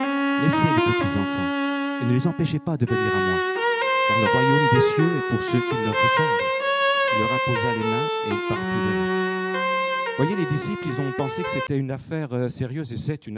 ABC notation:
X:1
M:3/4
L:1/16
Q:1/4=63
K:Gblyd
V:1 name="Viola"
D2 E F D6 z2 | G3 B c2 B2 A G2 F | =A c B c d2 c2 B A2 F | [G,G]4 c2 B G F G =A c |]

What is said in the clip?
Laissez les petits enfants et ne les empêchez pas de venir à moi, car le royaume des cieux est pour ceux qui leur ressemblent. Il leur imposa les mains et il partit de là. Voyez, les disciples, ils ont pensé que c'était une affaire euh, sérieuse, et c'est une